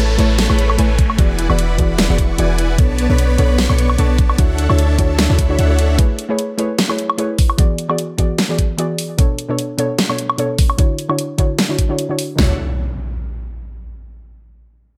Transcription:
Already playing: 808-style bass A1, supersaw synth A3 A4 B4 C#5 A5, downlifter
0.18 808-style bass A1, synth pluck A3 E4 G#4 B4 C#5, supersaw synth A3 A4 B4 C#5 A5, closed hi-hat
0.39 snare, closed hi-hat
0.49 808-style bass A1, synth pluck A3 E4 G#4 B4 C#5, supersaw synth A3 A4 B4 C#5 B5, high woodblock
0.59 closed hi-hat
0.70 high woodblock
0.78 808-style bass A1, synth pluck A3 E4 B4 C#5 G#5, supersaw synth A3 A4 B4 C#5 G#5, closed hi-hat
0.99 kick, closed hi-hat
1.10 high woodblock
1.18 808-style bass E1, synth pluck E3 B3 F#4 G#4 D5, supersaw synth E4 B4 D5 F#5 G#5, kick, closed hi-hat
1.39 closed hi-hat
1.49 808-style bass E1, synth pluck E3 B3 F#4 G#4 D5, supersaw synth E4 B4 D5 F#5 B5, high woodblock
1.59 closed hi-hat
1.78 808-style bass E1, synth pluck E3 B3 F#4 G#4 D5, supersaw synth E4 B4 D5 F#5 B5, kick, closed hi-hat
1.98 snare, closed hi-hat
2.09 808-style bass E1, synth pluck E3 B3 F#4 G#4 D5, supersaw synth E4 B4 D5 F#5 C#6
2.18 kick, closed hi-hat
2.38 808-style bass E1, synth pluck E3 B3 F#4 G#4 D5, supersaw synth E4 B4 D5 F#5 G#5, closed hi-hat
2.58 closed hi-hat
2.77 808-style bass B1, synth pluck B2 B3 D4 A4 C#5, supersaw synth B3 B4 C#5 D5 A5, kick, closed hi-hat
2.98 closed hi-hat
3.09 808-style bass B1, synth pluck B2 B3 D4 A4 C#5, supersaw synth B3 B4 C#5 D5 B5
3.18 closed hi-hat
3.38 808-style bass B1, synth pluck B2 B3 D4 A4 C#5, supersaw synth B3 B4 C#5 D5 B5, closed hi-hat
3.58 snare, closed hi-hat
3.69 808-style bass B1, synth pluck B2 B3 D4 A4 C#5, supersaw synth B3 B4 C#5 D5 C#6, high woodblock
3.78 closed hi-hat
3.90 high woodblock
3.97 808-style bass B1, synth pluck B2 B3 D4 A4 C#6, supersaw synth B3 B4 C#5 D5 A5, closed hi-hat
4.18 kick, closed hi-hat
4.29 high woodblock
4.38 808-style bass D2, synth pluck D3 D4 E4 F#4 C#5, supersaw synth D4 A4 C#5 E5 F#5, kick, closed hi-hat
4.58 closed hi-hat
4.69 808-style bass D2, synth pluck D3 D4 E4 F#4 C#5, supersaw synth D4 A4 C#5 E5 A5, high woodblock
4.79 closed hi-hat
4.98 808-style bass D2, synth pluck D3 D4 E4 F#4 C#5, supersaw synth D4 A4 C#5 E5 A5, kick, closed hi-hat
5.19 snare, closed hi-hat
5.29 808-style bass D2, synth pluck D3 D4 E4 F#4 C#5, supersaw synth D4 A4 C#5 E5 B5
5.39 kick, closed hi-hat
5.49 synth pluck D3 D4 E4 F#4 C#5
5.58 808-style bass D2, supersaw synth D4 A4 C#5 E5 F#5, closed hi-hat
5.69 synth pluck D3 D4 E4 F#4 C#5
5.79 closed hi-hat
5.98 synth pluck A3 E4 G#4 B4 C#5, kick, closed hi-hat
6.19 closed hi-hat
6.29 synth pluck A3 E4 G#4 B4 C#5
6.39 closed hi-hat
6.57 synth pluck A3 E4 G#4 B4 C#5, closed hi-hat
6.79 snare, closed hi-hat
6.89 synth pluck A3 E4 G#4 B4 C#5, high woodblock
6.99 closed hi-hat
7.10 high woodblock
7.17 synth pluck A3 E4 G#4 B4 C#5, closed hi-hat
7.38 kick, open hi-hat
7.50 high woodblock
7.57 synth pluck E3 B3 F#4 G#4 D5, kick, closed hi-hat
7.78 closed hi-hat
7.89 synth pluck E3 B3 F#4 G#4 D5, high woodblock
7.98 closed hi-hat
8.18 synth pluck E3 B3 F#4 G#4 D5, kick, closed hi-hat
8.38 snare, closed hi-hat
8.49 synth pluck E3 B3 F#4 G#4 D5
8.59 kick, closed hi-hat
8.78 synth pluck E3 B3 F#4 G#4 D5, closed hi-hat
8.98 open hi-hat
9.18 synth pluck B2 B3 D4 A4 C#5, kick, closed hi-hat
9.39 closed hi-hat
9.49 synth pluck B2 B3 D4 A4 C#5
9.59 closed hi-hat
9.78 synth pluck B2 B3 D4 A4 C#5, closed hi-hat
9.99 snare, closed hi-hat
10.09 synth pluck B2 B3 D4 A4 C#5, high woodblock
10.18 closed hi-hat
10.30 high woodblock
10.38 synth pluck B2 B3 D4 A4 C#5, closed hi-hat
10.58 kick, open hi-hat
10.70 high woodblock
10.77 synth pluck D3 D4 E4 F#4 C#5, kick, closed hi-hat
10.99 closed hi-hat
11.09 synth pluck D3 D4 E4 F#4 C#5, high woodblock
11.19 closed hi-hat
11.38 synth pluck D3 D4 E4 F#4 C#5, kick, closed hi-hat
11.59 snare, closed hi-hat
11.69 synth pluck D3 D4 E4 F#4 C#5
11.79 kick, closed hi-hat
11.89 synth pluck D3 D4 E4 F#4 C#5
11.99 closed hi-hat
12.09 synth pluck D3 D4 E4 F#4 C#5
12.19 open hi-hat
12.36 808-style bass D2, synth pluck D3 D4 E4, supersaw synth D4 A4 C#5 E5 F#5, kick, snare, impact
12.40 synth pluck F#4 C#5

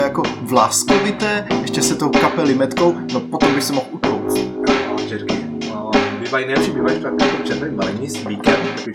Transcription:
Already playing: fingered electric bass C#2, reed electric piano B3 D#4 E4 F#4
0.24 fingered electric bass G#1, kick, closed hi-hat
0.56 closed hi-hat
0.87 fingered electric bass C#3, snare, closed hi-hat
1.03 fingered electric bass D#2
1.18 fingered electric bass C#2, closed hi-hat
1.34 fingered electric bass B1
1.50 fingered electric bass A1, reed electric piano B3 C#4 E4 G4, kick, closed hi-hat
1.81 fingered electric bass C#2, closed hi-hat
2.13 fingered electric bass G1, snare, closed hi-hat
2.45 fingered electric bass A1, closed hi-hat
2.77 fingered electric bass E2, kick, closed hi-hat
3.09 closed hi-hat
3.40 fingered electric bass A1, snare, closed hi-hat
3.73 closed hi-hat
4.03 fingered electric bass G#1, reed electric piano C4 D#4 F#4 G#4, kick, closed hi-hat
4.35 fingered electric bass C2, closed hi-hat
4.67 fingered electric bass F#1, snare, closed hi-hat
4.98 fingered electric bass G#1, closed hi-hat
5.29 fingered electric bass D#2, kick, closed hi-hat
5.61 closed hi-hat
5.92 fingered electric bass G#2, snare, closed hi-hat
6.25 closed hi-hat
6.56 fingered electric bass C#2, reed electric piano B3 D#4 E4 G#4, kick, closed hi-hat
6.88 fingered electric bass E2, closed hi-hat
7.19 fingered electric bass B1, snare, closed hi-hat
7.50 fingered electric bass C#2, closed hi-hat
7.82 fingered electric bass G#1, kick, closed hi-hat
8.14 closed hi-hat
8.45 fingered electric bass A1, snare, closed hi-hat
8.63 snare
8.77 closed hi-hat

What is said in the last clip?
jako vláskovité, ještě se to kapely metkou, no potom bych se mohl utlouct. Oh, jerky. Uh, bývají nejlepší, bývají v takovém tom červeném balení s bíkem, takový